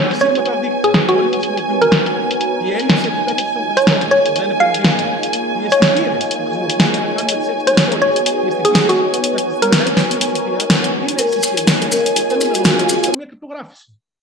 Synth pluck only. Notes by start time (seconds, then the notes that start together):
0.21 C#5
0.84 G#4
0.94 G#4
1.09 F#4
1.82 A#4
1.92 A#4
3.77 C#5
4.11 C#5
4.60 F5
5.72 C#5
5.82 C#5
7.67 C#5
8.02 C#5
8.65 G#4
8.75 G#4
8.89 F#4
9.62 A#4
9.72 A#4